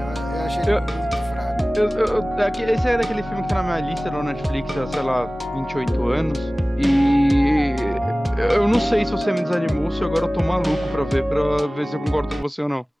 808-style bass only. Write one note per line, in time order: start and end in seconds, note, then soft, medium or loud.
0.00 0.60 A#1 loud
0.63 1.09 A#1 loud
1.12 1.57 A#1 loud
1.59 2.05 D#1 loud
2.07 2.75 D#1 loud
2.78 3.46 D#1 loud
3.50 4.41 D#1 loud
4.44 5.42 D#1 medium
5.40 5.66 F#1 loud
5.64 5.87 D#1 loud
5.88 6.56 A#1 loud
6.58 7.27 A#1 loud
7.31 8.03 A#1 loud
8.02 8.25 A#2 loud
8.25 8.71 A#1 medium
8.73 9.19 G1 loud
9.69 10.37 G#1 loud
10.40 11.08 G#1 loud
11.12 11.57 G#1 loud
12.06 12.43 G#1 medium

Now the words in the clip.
Eu, eu achei ele eu- muito fraco. Eu, esse é daquele filme que tá na minha lista da Netflix há, sei lá, 28 anos. E eu não sei se você me desanimou ou se agora eu tô maluco pra ver, pra ver se eu concordo com você ou não.